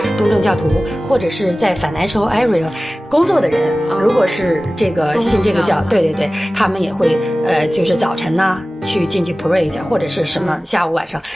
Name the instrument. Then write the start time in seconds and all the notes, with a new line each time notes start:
nylon-string guitar
0.03 G#2 D#3 C4 D#4 C5
0.25 A#4
0.47 G4
0.69 F4
0.90 D#3 C4
1.48 D#4
1.78 D#3
2.35 A#4
2.64 C3
3.22 C#3
3.51 D3 F3 C4 D4 A#4
4.09 G#4
4.39 F3 C4
4.98 D4
5.26 G2 G3 G#3 D4 G4
6.13 G3 G#3
7.02 C3 D#3 A#3 D#4 A#4
7.62 G#4
7.92 D#3 A#3
8.82 G2 G4
9.41 D#4
9.69 C#3
10.27 D#3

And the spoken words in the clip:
东正教徒，或者是在 financial area 工作的人，如果是这个信这个教，对对对，他们也会呃，就是早晨呐、去进去 pray 一下，或者是什么下午晚上